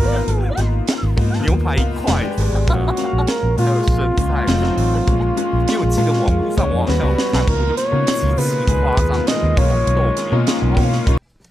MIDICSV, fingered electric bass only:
0, 0, Header, 1, 2, 480
1, 0, Start_track
1, 0, Tempo, 599401
1, 222, Time_signature, 4, 2, 24, 8
1, 8950, End_track
2, 0, Start_track
2, 0, Title_t, "Fingered electric bass"
2, 0, Program_c, 0, 33
2, 0, Note_on_c, 0, 32, 86
2, 157, Note_off_c, 0, 32, 0
2, 219, Note_on_c, 0, 32, 89
2, 395, Note_off_c, 0, 32, 0
2, 461, Note_on_c, 0, 32, 88
2, 636, Note_off_c, 0, 32, 0
2, 822, Note_on_c, 0, 32, 87
2, 910, Note_off_c, 0, 32, 0
2, 942, Note_on_c, 0, 44, 80
2, 1117, Note_off_c, 0, 44, 0
2, 1181, Note_on_c, 0, 39, 78
2, 1422, Note_off_c, 0, 39, 0
2, 1422, Note_on_c, 0, 37, 90
2, 1597, Note_off_c, 0, 37, 0
2, 1662, Note_on_c, 0, 29, 85
2, 1750, Note_off_c, 0, 29, 0
2, 1903, Note_on_c, 0, 32, 91
2, 1990, Note_off_c, 0, 32, 0
2, 2024, Note_on_c, 0, 32, 85
2, 2112, Note_off_c, 0, 32, 0
2, 2144, Note_on_c, 0, 34, 94
2, 2319, Note_off_c, 0, 34, 0
2, 2506, Note_on_c, 0, 34, 84
2, 2593, Note_off_c, 0, 34, 0
2, 2745, Note_on_c, 0, 34, 94
2, 2833, Note_off_c, 0, 34, 0
2, 2867, Note_on_c, 0, 46, 83
2, 3041, Note_off_c, 0, 46, 0
2, 3105, Note_on_c, 0, 34, 76
2, 3280, Note_off_c, 0, 34, 0
2, 3343, Note_on_c, 0, 37, 85
2, 3519, Note_off_c, 0, 37, 0
2, 3581, Note_on_c, 0, 29, 102
2, 3757, Note_off_c, 0, 29, 0
2, 3823, Note_on_c, 0, 33, 92
2, 3998, Note_off_c, 0, 33, 0
2, 4065, Note_on_c, 0, 34, 91
2, 4240, Note_off_c, 0, 34, 0
2, 4428, Note_on_c, 0, 34, 91
2, 4514, Note_off_c, 0, 34, 0
2, 4670, Note_on_c, 0, 34, 91
2, 4756, Note_off_c, 0, 34, 0
2, 4788, Note_on_c, 0, 46, 79
2, 4962, Note_off_c, 0, 46, 0
2, 5028, Note_on_c, 0, 41, 76
2, 5115, Note_off_c, 0, 41, 0
2, 5266, Note_on_c, 0, 37, 88
2, 5354, Note_off_c, 0, 37, 0
2, 5389, Note_on_c, 0, 41, 72
2, 5475, Note_off_c, 0, 41, 0
2, 5512, Note_on_c, 0, 39, 86
2, 5597, Note_off_c, 0, 39, 0
2, 5631, Note_on_c, 0, 37, 89
2, 5716, Note_off_c, 0, 37, 0
2, 5871, Note_on_c, 0, 35, 78
2, 5957, Note_off_c, 0, 35, 0
2, 5985, Note_on_c, 0, 37, 96
2, 6160, Note_off_c, 0, 37, 0
2, 6348, Note_on_c, 0, 49, 93
2, 6434, Note_off_c, 0, 49, 0
2, 6587, Note_on_c, 0, 37, 93
2, 6674, Note_off_c, 0, 37, 0
2, 6704, Note_on_c, 0, 49, 82
2, 6879, Note_off_c, 0, 49, 0
2, 6947, Note_on_c, 0, 37, 86
2, 7121, Note_off_c, 0, 37, 0
2, 7186, Note_on_c, 0, 39, 82
2, 7361, Note_off_c, 0, 39, 0
2, 7548, Note_on_c, 0, 39, 80
2, 7635, Note_off_c, 0, 39, 0
2, 7663, Note_on_c, 0, 35, 97
2, 7785, Note_off_c, 0, 35, 0
2, 7785, Note_on_c, 0, 34, 85
2, 7872, Note_off_c, 0, 34, 0
2, 7905, Note_on_c, 0, 35, 98
2, 8079, Note_off_c, 0, 35, 0
2, 8264, Note_on_c, 0, 47, 86
2, 8352, Note_off_c, 0, 47, 0
2, 8505, Note_on_c, 0, 35, 86
2, 8592, Note_off_c, 0, 35, 0
2, 8623, Note_on_c, 0, 47, 91
2, 8799, Note_off_c, 0, 47, 0
2, 8863, Note_on_c, 0, 35, 84
2, 8950, Note_off_c, 0, 35, 0
2, 8950, End_track
0, 0, End_of_file